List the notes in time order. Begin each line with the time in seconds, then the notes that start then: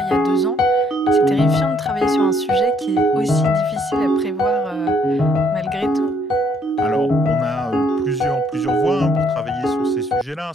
Already playing: F#5
0.11 C#4 G#4
0.27 F#4
0.59 B4 F#5
0.91 D#4
1.07 G#4 F#5
1.22 C#3
1.38 D#3 E5
1.54 E5
1.86 F#5
2.01 C#4 G#4
2.18 F#4
2.49 B4 F#5
2.81 D#4
2.97 G#4 F#5
3.12 C#3
3.28 D#3 E5
3.44 E5
3.76 F#5
3.92 C#4 G#4
4.08 F#4
4.39 B4 F#5
4.71 D#4
4.87 G#4 F#5
5.03 C#3
5.19 D#3 E5
5.35 E5
5.67 F#5
5.82 C#4 G#4
5.98 F#4
6.30 B4 F#5
6.62 D#4
6.78 G#4 F#5
6.94 C#3
7.09 D#3 E5
7.26 E5
7.57 F#5
7.73 C#4 G#4
7.89 F#4
8.20 B4 F#5
8.52 D#4
8.68 G#4 F#5
8.84 C#3
9.00 D#3 E5
9.16 E5
9.48 F#5
9.63 C#4 G#4
9.79 F#4
10.11 B4 F#5